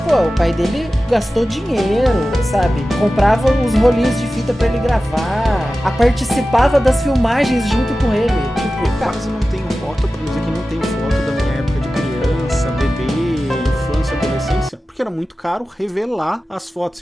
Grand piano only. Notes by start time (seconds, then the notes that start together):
Already playing: E3 A3 C#4 E4 E5
0.09 A3 A4
1.77 G3 G4
2.06 A3 A4
2.33 B3 B4
2.62 D3 G3 B3
2.90 D4 D5
3.46 D4 D5
3.74 E4 E5
4.03 D4 D5
4.59 E3 G3 C4 E4 E5
5.45 E3 G3 C4
6.30 G4 G5
6.58 F#4 F#5
6.86 E4 E5
7.43 G4 G5
7.71 E3 A3 C4 A4 A5
8.28 F#4 F#5
8.56 G4 G5
8.78 B5
8.85 E3 A3 C#4 A4 A5
10.26 E3 A3 C#4
10.81 A3 A4
11.09 C#4 C#5
11.37 D3 G3 B3 D4 D5
11.81 E4 E5
11.94 D4 D5
12.22 D3 G3 B3 B4
12.49 E4 E5
12.78 D4 D5
13.50 C4 C5
13.65 E3 G3 C4
14.07 D4 D5
14.20 E4 E5
14.48 F#4 F#5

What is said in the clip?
Pô, o pai dele gastou dinheiro, sabe? Comprava os rolinhos de fita pra ele gravar, a participava das filmagens junto com ele. Tipo, Eu ca- quase não tenho foto, pra não dizer que não tenho foto da minha época de criança, bebê, infância, adolescência, porque era muito caro revelar as fotos.